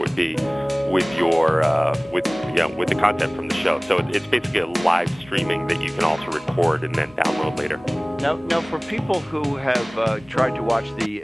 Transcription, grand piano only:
0.00 0.32 C4 medium
0.00 0.34 D#4 medium
0.00 0.37 G#4 medium
0.00 0.35 G5 medium
0.34 2.20 B3 medium
0.34 2.21 D#4 medium
0.41 2.23 E4 medium
0.41 2.25 G#4 medium
2.24 2.87 B3 medium
2.24 2.86 D#4 medium
2.24 2.89 E4 medium
2.29 2.89 F#4 medium
2.84 5.32 C4 medium
2.84 5.34 D#4 medium
2.91 5.35 G4 medium
2.91 5.37 G#4 medium
5.34 7.20 B3 medium
5.34 7.21 D#4 medium
5.41 7.23 E4 medium
5.41 7.25 G#4 medium
7.24 7.87 B3 medium
7.24 7.86 D#4 medium
7.24 7.89 E4 medium
7.29 7.89 F#4 medium
7.84 10.32 C4 medium
7.84 10.34 D#4 medium
7.91 10.35 G4 medium
7.91 10.37 G#4 medium
10.34 11.06 B3 medium
10.34 11.06 D#4 medium
10.41 11.06 E4 medium
10.41 11.06 G#4 medium

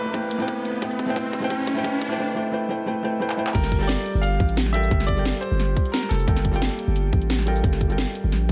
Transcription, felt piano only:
0.00 0.13 A3 medium
0.00 0.41 C4 medium
0.00 0.14 E4 medium
0.00 0.14 B4 medium
0.00 0.15 C5 medium
0.00 0.15 G5 loud
0.13 0.36 A3 medium
0.13 0.37 E4 medium
0.13 0.38 B4 medium
0.13 0.38 C5 medium
0.13 0.38 G5 medium
0.38 0.80 A3 medium
0.38 0.81 C4 medium
0.38 0.80 E4 medium
0.38 0.81 B4 medium
0.42 0.82 G5 loud
0.81 1.05 A3 medium
0.81 1.06 E4 medium
0.81 1.06 B4 medium
0.81 1.06 C5 medium
0.81 1.06 G5 medium
1.06 1.14 A3 loud
1.06 1.14 E4 medium
1.06 1.15 B4 medium
1.06 1.15 C5 medium
1.10 1.16 G5 loud
1.15 1.39 A3 medium
1.15 1.40 E4 medium
1.15 1.40 B4 medium
1.15 1.40 C5 medium
1.15 1.41 G5 medium
1.40 1.48 A3 loud
1.40 1.49 E4 medium
1.40 1.49 B4 medium
1.40 1.50 C5 medium
1.44 1.50 G5 loud
1.50 1.73 A3 medium
1.50 1.74 E4 medium
1.50 1.74 B4 medium
1.50 1.75 C5 medium
1.50 1.75 G5 medium
1.74 1.82 A3 loud
1.74 1.83 E4 medium
1.74 1.83 B4 medium
1.74 1.84 C5 medium
1.78 1.84 G5 loud
1.84 2.07 A3 medium
1.84 2.08 E4 medium
1.84 2.08 B4 medium
1.84 2.09 C5 medium
1.84 2.09 G5 loud
2.08 2.16 A3 loud
2.08 2.17 E4 loud
2.08 2.17 B4 medium
2.08 2.18 C5 medium
2.13 2.18 G5 loud
2.18 2.33 A3 medium
2.18 2.34 E4 medium
2.18 2.34 B4 medium
2.18 2.35 C5 medium
2.18 2.35 G5 medium
2.35 2.50 A3 medium
2.35 2.51 E4 medium
2.35 2.51 B4 medium
2.35 2.52 C5 medium
2.35 2.52 G5 medium
2.52 2.67 A3 medium
2.52 2.68 E4 medium
2.52 2.68 B4 medium
2.52 2.69 C5 medium
2.52 2.69 G5 medium
2.69 2.85 A3 medium
2.69 2.85 E4 medium
2.69 2.86 B4 medium
2.69 2.86 C5 medium
2.69 2.86 G5 medium
2.86 3.01 A3 medium
2.86 3.02 E4 medium
2.86 3.02 B4 medium
2.86 3.03 C5 medium
2.86 3.03 G5 medium
3.03 3.18 A3 medium
3.03 3.19 E4 medium
3.03 3.20 B4 medium
3.03 3.20 C5 medium
3.03 3.20 G5 loud
3.20 3.35 A3 medium
3.20 3.36 E4 medium
3.20 3.36 B4 medium
3.20 3.37 C5 medium
3.20 3.37 G5 loud
3.37 3.53 A3 medium
3.37 3.53 E4 medium
3.37 3.54 B4 medium
3.37 3.54 C5 medium
3.37 3.54 G5 medium
3.54 3.77 G3 medium
3.54 3.78 F4 medium
3.54 3.79 A4 medium
3.54 3.79 A#4 medium
3.54 3.79 G5 medium
3.79 4.71 G3 loud
3.79 4.72 F4 medium
3.79 4.72 A4 medium
3.79 4.73 A#4 medium
3.83 4.73 G5 loud
4.73 4.89 G3 medium
4.73 4.89 F4 medium
4.73 4.89 A4 medium
4.73 4.90 A#4 medium
4.73 4.90 G5 loud
4.90 5.13 G3 medium
4.90 5.14 F4 medium
4.90 5.15 A4 medium
4.90 5.15 A#4 medium
4.90 5.16 G5 medium
5.15 6.25 G3 medium
5.15 6.25 F4 medium
5.15 6.26 A4 medium
5.15 6.26 A#4 medium
5.19 6.27 G5 loud
6.27 6.50 G3 medium
6.27 6.51 F4 medium
6.27 6.51 A4 medium
6.27 6.52 A#4 medium
6.27 6.52 G5 medium
6.52 7.44 G3 loud
6.52 7.46 A#3 medium
6.52 7.45 F4 medium
6.52 7.45 A4 medium
6.56 7.46 G5 loud
7.46 7.62 G3 medium
7.46 7.62 F4 medium
7.46 7.62 A4 medium
7.46 7.62 A#4 medium
7.46 7.63 G5 loud
7.63 7.86 G3 medium
7.63 7.87 F4 medium
7.63 7.88 A4 medium
7.63 7.88 A#4 medium
7.63 7.88 G5 medium
7.88 8.51 G3 medium
7.88 8.51 F4 medium
7.88 8.51 A4 medium
7.88 8.51 A#4 medium
7.92 8.51 G5 medium

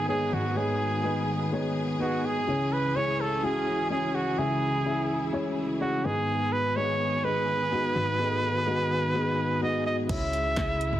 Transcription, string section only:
0.00 2.43 D#3 medium
0.00 2.43 B3 medium
0.00 6.00 G#4 medium
2.47 6.01 E3 medium
2.47 4.36 C#4 medium
4.37 6.03 E4 medium
6.05 10.06 D#3 medium
6.05 10.06 B3 medium
6.05 10.06 G#4 medium
10.09 11.00 C#3 medium
10.09 11.00 G#3 medium
10.09 11.00 E4 medium

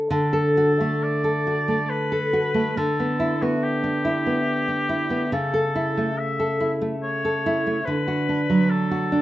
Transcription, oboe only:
0.11 1.05 A4 loud
1.03 1.91 D5 loud
1.90 2.79 B4 loud
2.77 3.43 A4 medium
3.42 3.65 F#4 medium
3.63 5.33 G4 loud
5.33 6.20 A4 medium
6.18 6.76 E5 medium
7.03 7.87 C#5 loud
7.86 8.71 B4 loud
8.69 9.21 A4 loud

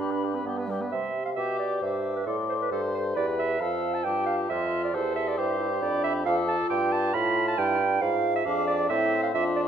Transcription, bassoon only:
0.00 0.40 G2 medium
0.45 0.86 G2 soft
0.92 1.34 C3 soft
1.37 1.81 B2 soft
1.81 2.26 G2 soft
2.26 2.71 A2 soft
2.71 3.15 G2 soft
3.16 3.60 E2 soft
3.60 4.06 F2 soft
4.04 4.49 G2 soft
4.49 4.93 F2 soft
4.94 5.39 E2 soft
5.37 5.81 G2 medium
5.81 6.25 F2 medium
6.26 6.58 F2 medium
6.70 7.13 G2 medium
7.14 7.57 A2 medium
7.58 8.01 G2 medium
8.02 8.45 G#2 medium
8.45 8.89 F2 medium
8.90 9.31 A2 medium
9.34 9.68 F2 medium

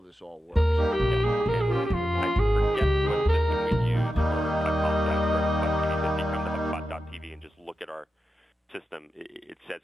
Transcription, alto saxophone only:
0.56 0.94 A#4 medium
0.93 1.26 G4 medium
1.24 1.50 G#4 medium
1.49 1.62 A#4 loud
1.61 1.74 G#4 medium
1.72 1.85 G4 medium
1.85 1.95 G4 medium
1.94 2.41 F4 medium
2.40 2.77 G#4 medium
2.75 3.09 G4 medium
3.07 3.27 G#4 medium
3.29 3.90 A#4 medium
4.17 6.72 D#5 medium

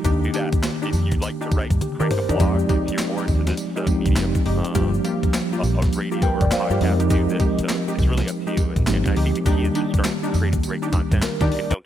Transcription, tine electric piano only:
0.04 2.36 D#3 medium
0.04 2.36 A#3 medium
0.04 2.37 D4 medium
0.04 1.79 G4 medium
1.82 1.99 G4 medium
2.01 2.11 A#4 medium
2.11 2.29 C5 medium
2.30 2.58 D5 medium
2.40 3.84 F3 medium
2.40 3.84 G#3 medium
2.40 3.85 C4 medium
2.40 3.85 D#4 medium
2.40 3.85 G4 medium
3.87 4.74 F3 medium
3.87 4.76 G#3 medium
3.87 4.76 C4 medium
3.87 4.76 D#4 medium
3.87 4.76 G4 medium
4.75 6.77 F3 medium
4.75 6.77 G3 medium
4.75 6.78 A#3 medium
4.75 6.78 D4 medium
4.75 6.78 G4 medium
6.23 6.40 A#4 medium
6.23 6.50 G5 medium
6.42 6.52 D5 medium
6.52 6.70 C5 medium
6.52 6.80 F5 medium
6.71 6.99 A#4 medium
6.81 8.83 F3 medium
6.81 6.90 G3 medium
6.81 8.83 C4 medium
6.81 8.84 D#4 medium
6.81 8.84 G4 medium
6.81 7.09 D#5 medium
6.88 8.86 G#3 medium
8.88 9.46 F3 medium
8.88 9.46 G#3 medium
8.88 9.46 C4 medium
8.88 9.47 D#4 medium
8.88 9.47 G4 medium
9.46 11.74 D#3 medium
9.46 11.74 G3 medium
9.46 11.74 A#3 medium
9.46 11.74 D4 medium
9.46 11.74 G4 medium
11.23 11.40 A#4 medium
11.42 11.69 D5 medium
11.71 11.74 D#5 medium

